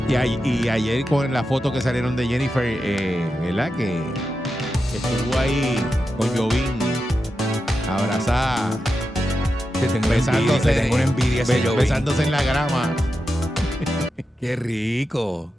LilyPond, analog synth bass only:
\new Staff \with { instrumentName = "Analog synth bass" } { \clef bass \time 4/4 \key b \minor \tempo 4 = 102 r1 | r1 | b,,8 b,8 b,,8 b,16 b,16 b,,16 b,,16 b,8 b,,8 b,8 | a,,8 a,8 a,,8 a,16 a,16 a,,16 a,,16 a,8 a,,8 fis,,8~ |
fis,,8 fis,8 fis,,8 fis,16 fis,16 fis,,16 fis,,16 fis,8 fis,,8 fis,8 | e,,8 e,8 e,,8 e,16 e,16 e,,16 e,,16 e,8 e,,8 e,8 | }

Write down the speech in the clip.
Y, y ayer con la foto que salieron de Jennifer, eh, ¿verdad? Que estuvo ahí con Jovín abrazada, Le tengo una envidia, le tengo una envidia ese be- Jovín. besándose en la grama. Qué rico.